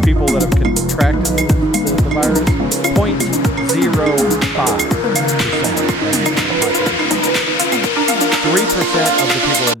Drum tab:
HH |--o---o---o---o-|--o---o---o---o-|--o---o---o---o-|--o---o---o---o-|
SH |x-xxx-xxx-xxx-xx|x-xxx-xxx-xxx-xx|x-xxx-xxx-xxx-xx|x-xxx-xxx-xxx-xx|
CL |--x--x--x--x--x-|-x--x--x--x--x--|-x--x--x--x--x--|x--x--x--x--x--x|
CP |----------------|----------------|----x-------x---|----x-------x---|
T2 |--o------o------|--o-------o----o|--o------o------|--o-------o----o|
BD |o---o---o---o---|o---o---o---o---|o---o---o---o---|o---o---o---o---|

HH |--o---o---o---o-|
SH |x-xxx-xxx-xxx-xx|
CL |--x--x--x--x--x-|
CP |----x-------x---|
T2 |--o------o------|
BD |o---o---o---o---|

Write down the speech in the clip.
people that have contracted the the, the virus 0.05% of of the population. 3% of the people that